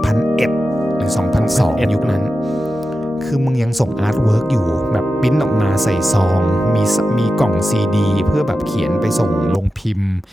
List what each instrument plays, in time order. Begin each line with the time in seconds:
Already playing: tuba D#2, euphonium G3
0.01 flugelhorn A#3, euphonium A#3, cornet D#5
0.69 euphonium C4
2.60 euphonium A#3
3.84 tuba C2, euphonium D#3 G3, flugelhorn D#4, cornet C5
6.19 tuba G#1, euphonium G#3
8.49 tuba G#1, euphonium F3 A#3, flugelhorn D4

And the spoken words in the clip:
2001 หรือ 2002 2001ยุคนั้น คือมึงยังส่ง artwork อยู่แบบปริ้นออกมาใส่ซอง มีสมีกล่องซีดี เพื่อแบบเขียนไปส่งลงพิมพ์